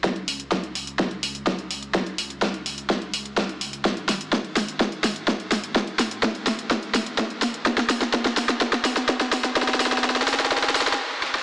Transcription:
<<
  \new Staff \with { instrumentName = "Detuned saw bass" } { \clef bass \time 4/4 \key cis \dorian \tempo 4 = 126 cis,1~ | cis,1 | gis,,1~ | gis,,1 |
dis,1~ | dis,2. r4 | }
  \new DrumStaff \with { instrumentName = "Drums" } \drummode { \time 4/4 <hh bd sn>16 hh16 hho16 hh16 <hh bd sn>16 hh16 hho16 hh16 <hh bd sn>16 hh16 hho16 hh16 <hh bd sn>16 hh16 hho16 hh16 | <hh bd sn>16 hh16 hho16 hh16 <hh bd sn>16 hh16 hho16 hh16 <hh bd sn>16 hh16 hho16 hh16 <hh bd sn>16 hh16 hho16 hh16 | <hh bd sn>16 hh16 <hho sn>16 hh16 <hh bd sn>16 hh16 <hho sn>16 hh16 <hh bd sn>16 hh16 <hho sn>16 hh16 <hh bd sn>16 hh16 <hho sn>16 hh16 | <hh bd sn>16 hh16 <hho sn>16 hh16 <hh bd sn>16 hh16 <hho sn>16 hh16 <hh bd sn>16 hh16 <hho sn>16 hh16 <hh bd sn>16 hh16 <hho sn>16 hh16 |
<hh bd sn>16 <hh sn>16 <hho sn>16 <hh sn>16 <hh bd sn>16 <hh sn>16 <hho sn>16 <hh sn>16 <hh bd sn>16 <hh sn>16 <hho sn>16 <hh sn>16 <hh bd sn>16 <hh sn>16 <hho sn>16 <hh sn>16 | <hh bd sn>32 sn32 <hh sn>32 sn32 <hho sn>32 sn32 <hh sn>32 sn32 <hh bd sn>32 sn32 <hh sn>32 sn32 <hho sn>32 sn32 <hh sn>32 sn32 <hh bd sn>32 sn32 <hh sn>32 sn32 <hho sn>32 sn32 <hh sn>32 sn32 r8 sn16 sn16 | }
>>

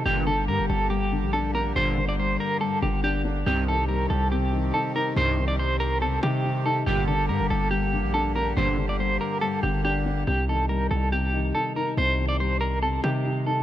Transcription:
<<
  \new Staff \with { instrumentName = "Clean electric guitar" } { \time 4/4 \key c \dorian \tempo 4 = 141 g'8 a'8 bes'8 a'8 g'4 a'8 bes'8 | c''8. d''16 c''8 bes'8 a'8 g'8 g'8 r8 | g'8 a'8 bes'8 a'8 g'4 a'8 bes'8 | c''8. d''16 c''8 bes'8 a'8 g'4 a'8 |
g'8 a'8 bes'8 a'8 g'4 a'8 bes'8 | c''8. d''16 c''8 bes'8 a'8 g'8 g'8 r8 | g'8 a'8 bes'8 a'8 g'4 a'8 bes'8 | c''8. d''16 c''8 bes'8 a'8 g'4 a'8 | }
  \new Staff \with { instrumentName = "Accordion" } { \time 4/4 \key c \dorian g'1~ | g'1~ | g'1~ | g'1 |
g'1~ | g'1 | r1 | r1 | }
  \new Staff \with { instrumentName = "Accordion" } { \clef bass \time 4/4 \key c \dorian <d bes>1~ | <d bes>1 | <ees c'>1~ | <ees c'>1 |
<d bes>1~ | <d bes>1 | r1 | r1 | }
  \new Staff \with { instrumentName = "Grand piano" } { \clef bass \time 4/4 \key c \dorian g,8 d8 g4 g,8 d8 d'8 d'8 | g,8 d8 g4 g,8 d8 d'8 d'8 | c8 ees8 g4 c8 ees8 ees'8 ees'8 | c8 ees8 g4 c8 ees8 ees'8 ees'8 |
g,8 d8 g4 g,8 d8 d'8 d'8 | g,8 d8 g4 g,8 d8 d'8 d'8 | c8 ees8 g4 c8 ees8 ees'8 ees'8 | c8 ees8 g4 c8 ees8 ees'8 ees'8 | }
  \new Staff \with { instrumentName = "Analog polysynth" } { \clef bass \time 4/4 \key c \dorian <g, bes, d>8 r2. r8 | <g, bes, d>8 r2. r8 | <g, c ees>8 r2. r8 | <g, c ees>8 r2. r8 |
<g, bes, d>8 r2. r8 | <g, bes, d>8 r2. r8 | r1 | r1 | }
  \new Staff \with { instrumentName = "808-style bass" } { \clef bass \time 4/4 \key c \dorian g,,4 g,16 g,,16 g,,4~ g,,16 bes,,4~ bes,,16 | g,,4. r4 g,,4. | c,4. c,4. r4 | c,2~ c,8 c4. |
g,,4 g,16 g,,16 g,,4~ g,,16 bes,,4~ bes,,16 | g,,4. r4 g,,4. | c,4. c,4. r4 | c,2~ c,8 c4. | }
>>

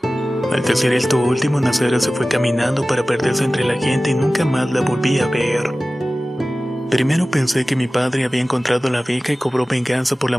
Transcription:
<<
  \new Staff \with { instrumentName = "Nylon-string guitar" } { \time 4/4 \key a \dorian \tempo 4 = 151 a'4 c''8 b'4 a'8 g'8 r8 | a'4 c''8 d''4 c''8 a'4 | g'4 b'8 a'4 g'8 e'8 r8 | fis'4 a'8 b'4 a'8 fis'4 |
e'2. r4 | r1 | }
  \new Staff \with { instrumentName = "Grand piano" } { \time 4/4 \key a \dorian <c a b e'>4. <c a b e'>16 <c a b e'>8. <c a b e'>4. | <c a b e'>8. <c a b e'>8. <c a b e'>4.~ <c a b e'>16 r8. | <d g b g'>4. <d g b g'>16 <d g b g'>8. <d g b g'>4. | <d fis a fis'>8. <d fis a fis'>8. <d fis a fis'>4.~ <d fis a fis'>16 r8. |
<c a b e'>1~ | <c a b e'>1 | }
>>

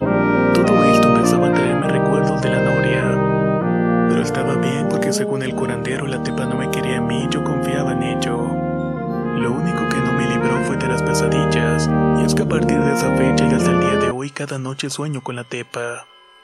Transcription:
<<
  \new Staff \with { instrumentName = "Trumpet" } { \time 3/4 \key ees \major \tempo 4 = 102 bes'4 ees''4 d''16 c''16 bes'16 aes'16 | g'4 c''4 ees'4 | g'4 f'4 r4 | ees'8. f'16 g'2 |
aes'4 g'4 f'4 | f'16 g'16 aes'16 bes'16 aes'4. bes'16 c''16 | bes'4 aes'4 g'8. r16 | bes'2 d''4 | }
  \new Staff \with { instrumentName = "Trumpet" } { \time 3/4 \key ees \major g'4 f'8 ees'8 f'4 | ees'4 ees'4 ees'4 | d'4 d'4. r8 | ees'4 ees'2 |
f'2 f'4 | f'4 f'2 | ees'2 ees'4 | f'2 d'4 | }
  \new Staff \with { instrumentName = "French horn" } { \time 3/4 \key ees \major d'8 c'8 bes4 d'4 | g4 g4 g4 | bes4 bes4. r8 | bes4 bes2 |
c'2 c'4 | bes4 bes2 | bes2 bes4 | bes4 c'8 bes8 aes4 | }
  \new Staff \with { instrumentName = "Euphonium" } { \clef bass \time 3/4 \key ees \major g2 f4 | ees4 ees4 ees4 | f4 d8 f8 g8 aes8 | g4 g2 |
f2 f4 | f4 f2 | g2 g4 | f4 g4 f8 aes8 | }
  \new Staff \with { instrumentName = "Tuba" } { \clef bass \time 3/4 \key ees \major bes,,2. | c,2. | bes,,2~ bes,,8 r8 | ees,2.~ |
ees,2. | d,2. | ees,2. | d,4 ees,4 f,4 | }
>>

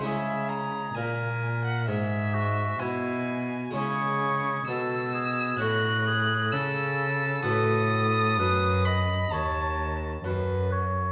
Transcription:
<<
  \new Staff \with { instrumentName = "Violin" } { \time 4/4 \key cis \dorian \tempo 4 = 65 e''8 ais''8 gis''8. fis''16 e''4 gis''4 | \key b \mixolydian cis'''4 e'''4 fis'''4 e'''4 | dis'''4. b''8 a''4 r4 | }
  \new Staff \with { instrumentName = "Oboe" } { \time 4/4 \key cis \dorian gis'4 ais'4 gis'8 fis'8 e'8 r8 | \key b \mixolydian gis'4 a'8 gis'8 fis'8 gis'8 a'4~ | a'4 b'8 dis''8 cis''8 r8 b'8 cis''8 | }
  \new Staff \with { instrumentName = "Harpsichord" } { \time 4/4 \key cis \dorian <gis e' cis''>1 | \key b \mixolydian <gis e' cis''>2 <e' cis''>2 | <fis' b'>1 | }
  \new Staff \with { instrumentName = "Harpsichord" } { \clef bass \time 4/4 \key cis \dorian cis4 ais,4 gis,4 b,4 | \key b \mixolydian cis4 b,4 a,4 cis4 | a,4 fis,4 dis,4 fis,4 | }
  \new Staff \with { instrumentName = "Cello" } { \clef bass \time 4/4 \key cis \dorian cis4 ais,4 gis,4 b,4 | \key b \mixolydian cis4 b,4 a,4 cis4 | a,4 fis,4 dis,4 fis,4 | }
>>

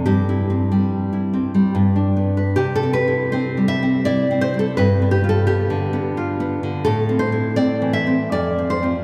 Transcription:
\new Staff \with { instrumentName = "Nylon-string guitar" } { \time 3/4 \key c \major \tempo 4 = 80 << { g'2 r4 | g'16 a'16 b'8 c''8 e''8 d''8 c''16 a'16 | b'8 g'16 a'16 g'4. r8 | a'8 c''8 d''8 e''8 d''8 c''8 | } \\ { g,16 e'16 c'16 g8 e'16 c'16 g16 g,16 d'16 b16 b'16 | \tuplet 3/2 { c8 c'8 e'8 c'8 g8 c'8 e'8 c'8 g8 } | \tuplet 3/2 { g,8 b8 f'8 b8 d8 b8 f'8 b8 d8 } | \tuplet 3/2 { a,8 c'8 e'8 c'8 e8 c'8 f,8 c'8 <c' f'>8 } | } >> }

